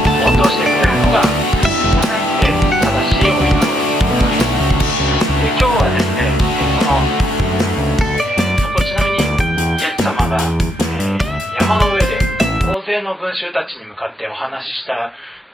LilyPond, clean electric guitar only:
\new Staff \with { instrumentName = "Clean electric guitar" } { \time 4/4 \key d \major \tempo 4 = 151 a''8 a''4 d''2 r8 | e''2 \tuplet 3/2 { d''4 fis''8 } e''4 | d''2. r4 | r1 |
r1 | \key d \mixolydian a'8 d''8 d''4 d''8 d''4 g''8~ | g''4 r2. | e''4. d''8 c''4 e''4 | }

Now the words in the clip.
応答してくれるのが。ええ正しいお祈りです、はい、で今日はですね、えーその、えーそこちなみにイエス様が、えー山の上で大勢の群衆たちに向かってお話しした